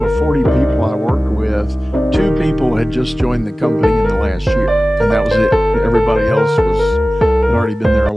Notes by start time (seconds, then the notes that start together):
Already playing: G1 G3 G4 A#4
0.03 A#4
0.14 D2
0.30 G1
0.44 C2 C3 C4 D#4 D5
0.78 G2
1.09 C2
1.93 A#1 C3 C4 D#4 D5
2.14 D#1 D#3 D#4 G4 A#4
3.20 D#1
3.62 D#3 D#4 G4 A#4
3.83 G1 A4
4.04 A#4
4.16 D2
4.31 G1
4.47 G1 C5
4.68 D5
5.00 A#4
5.10 D5
5.31 C5
5.52 G1 A4
5.74 A#4
5.95 A4
6.16 C5
6.27 D3
6.37 A#4
6.58 G1 A4
6.79 A#4
6.90 D2
7.06 G1
7.21 C2 A4
7.42 A#4
7.54 G2
7.85 C2 C5
8.06 D5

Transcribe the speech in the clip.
of 40 people I worked with, two people had just joined the company in the last year, and that was it. Everybody else was had already been there a